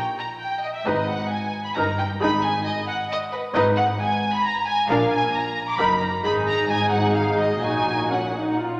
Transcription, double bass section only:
0.85 G#1
1.75 G1
2.20 G#1
3.54 G#1
4.88 A#1
5.79 F#1
6.25 G#1
7.62 A#1

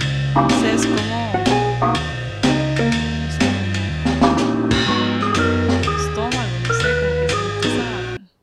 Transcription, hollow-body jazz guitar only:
1.34 F#4 F#5
1.51 G#4 G#5
2.49 D#4 D#5
2.79 A#3 A#4
4.88 F#3 B3 D#4
5.36 F#3 B3 D#4
7.64 F#3 B3 D#4

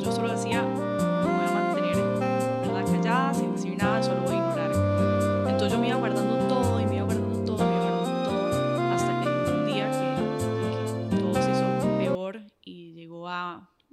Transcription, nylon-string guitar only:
Already playing: G3 C4 D4
0.04 A#2
0.51 G3 C4 D4
0.98 F3
1.23 G3 C4 D4
1.93 A#2 G3 C4 D4
2.64 G3 C4 D4
2.87 F3
3.34 G3 C4 D4
3.81 C3 G3 A#3 E4
4.28 G3 A#3 E4
4.74 G2
4.98 G3 A#3 E4
5.69 C3 G3 A#3 E4
6.39 G3 A#3 E4
6.62 G2
7.09 G3 A#3 E4
7.58 F3 A#3 D#4 G4
8.29 A#3 G4
8.52 C3
8.98 A#3 D#4 G4
9.47 D3 A3 C4 F4
10.16 A3 C4 F4
10.40 A2
10.63 A3 C4 F4
11.11 G3 A#3 D#4
11.35 C3
11.82 G3 A#3

